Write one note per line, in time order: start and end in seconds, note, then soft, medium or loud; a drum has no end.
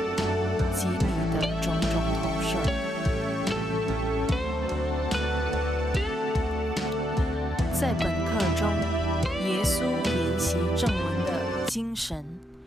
0.00 0.13 F#2 loud
0.00 1.00 F#3 medium
0.00 0.18 A3 medium
0.00 0.18 C4 soft
0.00 0.59 C4 medium
0.00 0.20 D4 medium
0.00 1.09 F#4 medium
0.00 0.18 A4 medium
0.00 0.57 A4 medium
0.00 7.54 A4 medium
0.00 0.97 D5 medium
0.00 0.97 F#5 medium
0.00 0.98 A5 medium
0.18 0.54 F#2 loud
0.18 0.59 F#3 medium
0.18 1.85 A3 medium
0.18 0.60 C4 medium
0.18 0.61 D4 medium
0.18 snare loud
0.18 ride medium
0.18 tambourine medium
0.22 0.58 A4 medium
0.59 0.96 F#2 loud
0.59 1.09 C4 medium
0.59 1.02 D4 medium
0.59 1.01 A4 medium
0.59 kick medium
0.59 ride soft
0.65 1.02 C4 medium
1.00 1.37 A1 loud
1.00 1.42 A2 medium
1.00 1.42 E3 medium
1.00 1.43 G3 medium
1.00 1.43 C#4 loud
1.00 1.40 G4 loud
1.00 4.26 E5 medium
1.00 4.26 G5 medium
1.00 4.26 C#6 medium
1.00 kick loud
1.00 ride medium
1.41 1.78 A1 loud
1.41 1.84 C#4 soft
1.41 2.70 E5 loud
1.41 ride soft
1.47 1.83 G3 soft
1.82 2.19 A1 loud
1.82 2.24 A2 medium
1.82 2.24 E3 medium
1.82 2.25 G3 medium
1.82 2.25 C#4 medium
1.82 snare loud
1.82 ride medium
1.82 tambourine medium
1.86 2.22 G4 medium
2.23 2.78 A1 loud
2.23 2.66 C#4 soft
2.23 2.65 G4 soft
2.23 ride soft
2.28 2.65 G3 soft
2.64 3.05 E3 medium
2.64 3.07 G3 medium
2.64 3.47 A3 medium
2.64 3.07 C#4 medium
2.64 kick medium
2.64 ride medium
2.68 3.04 G4 medium
2.68 3.45 C#5 loud
3.05 3.42 A1 medium
3.05 3.48 C#4 soft
3.05 3.47 G4 medium
3.05 kick medium
3.05 ride soft
3.10 3.47 G3 soft
3.46 3.83 A1 loud
3.46 3.88 A2 medium
3.46 3.88 E3 medium
3.46 3.89 G3 medium
3.46 5.94 A3 medium
3.46 3.89 C#4 medium
3.46 3.86 G4 medium
3.46 snare loud
3.46 ride medium
3.46 tambourine medium
3.52 4.28 A4 medium
3.88 4.25 A1 loud
3.88 4.31 C#4 soft
3.88 4.29 G4 medium
3.88 ride soft
3.93 4.29 G3 soft
4.29 4.65 D2 loud
4.29 4.70 D3 medium
4.29 7.58 F#3 medium
4.29 4.71 A3 medium
4.29 4.71 C4 medium
4.29 4.68 F#4 medium
4.29 5.14 C5 medium
4.29 11.69 D5 medium
4.29 7.55 F#5 medium
4.29 7.55 A5 medium
4.29 kick loud
4.29 ride medium
4.69 5.07 D2 loud
4.69 5.12 C4 soft
4.69 5.11 F#4 medium
4.69 ride soft
4.74 5.11 A3 soft
5.11 5.48 D2 loud
5.11 5.52 D3 medium
5.11 5.53 A3 medium
5.11 5.54 C4 medium
5.11 5.98 B4 medium
5.11 snare loud
5.11 ride medium
5.11 tambourine medium
5.15 5.51 F#4 medium
5.52 6.07 D2 loud
5.52 5.95 C4 soft
5.52 5.93 F#4 soft
5.52 ride soft
5.58 5.94 A3 soft
5.93 6.35 D3 medium
5.93 6.36 A3 medium
5.93 6.37 C4 medium
5.93 7.14 A4 medium
5.93 kick medium
5.93 ride medium
5.99 6.33 F#4 medium
6.34 6.71 D2 loud
6.34 6.77 C4 medium
6.34 6.76 F#4 soft
6.34 kick medium
6.34 ride soft
6.40 6.76 A3 soft
6.76 7.12 D2 loud
6.76 7.17 D3 medium
6.76 7.18 A3 medium
6.76 7.18 C4 medium
6.76 7.15 F#4 medium
6.76 snare loud
6.76 ride medium
6.76 tambourine medium
7.16 7.54 D2 loud
7.16 7.59 C4 medium
7.16 7.58 F#4 medium
7.16 kick medium
7.16 ride soft
7.22 7.60 A3 soft
7.57 7.99 E2 medium
7.57 7.95 E2 loud
7.57 7.99 B2 medium
7.57 8.00 E3 loud
7.57 8.00 G3 medium
7.57 8.00 D4 medium
7.57 10.83 G4 medium
7.57 10.83 E5 medium
7.57 9.16 E5 medium
7.57 10.83 B5 medium
7.57 kick loud
7.57 ride medium
7.61 7.98 E4 loud
7.99 8.35 E2 loud
7.99 8.41 D4 soft
7.99 8.40 E4 soft
7.99 9.25 E5 loud
7.99 ride soft
8.03 8.41 E3 soft
8.03 8.41 G3 soft
8.40 8.81 E2 medium
8.40 8.77 E2 loud
8.40 8.82 B2 medium
8.40 8.82 E3 medium
8.40 8.82 G3 medium
8.40 8.82 D4 medium
8.40 8.79 E4 medium
8.40 9.63 G4 medium
8.40 snare loud
8.40 ride medium
8.40 tambourine medium
8.80 9.36 E2 medium
8.80 9.23 D4 soft
8.80 9.22 E4 soft
8.80 ride soft
8.85 9.21 E3 soft
8.85 9.23 G3 soft
9.22 9.64 E3 medium
9.22 9.64 G3 medium
9.22 10.04 B3 medium
9.22 10.09 D5 loud
9.22 kick medium
9.22 ride medium
9.27 9.62 E4 medium
9.63 10.00 E2 loud
9.63 10.05 G3 soft
9.63 10.05 D4 medium
9.63 10.04 E4 medium
9.63 10.95 G4 medium
9.63 kick medium
9.63 ride soft
9.68 10.04 E3 soft
10.04 10.45 E2 medium
10.04 10.41 E2 loud
10.04 10.46 B2 medium
10.04 10.46 E3 medium
10.04 10.46 G3 medium
10.04 10.95 B3 medium
10.04 10.46 D4 medium
10.04 10.44 E4 medium
10.04 10.84 B4 medium
10.04 snare loud
10.04 ride medium
10.04 tambourine medium
10.45 10.82 E2 loud
10.45 10.86 G3 soft
10.45 10.87 D4 soft
10.45 10.87 E4 medium
10.45 ride soft
10.50 10.85 E3 soft
10.85 11.23 F#2 medium
10.85 11.27 F#3 medium
10.85 11.28 C4 medium
10.85 11.28 D4 medium
10.85 11.69 A4 medium
10.85 11.24 A4 medium
10.85 11.69 C5 medium
10.85 11.69 D5 loud
10.85 11.69 F#5 medium
10.85 11.69 A5 medium
10.85 kick loud
10.85 ride medium
11.26 11.64 F#2 loud
11.26 11.69 D4 medium
11.26 11.68 A4 medium
11.26 ride soft
11.31 11.68 C4 soft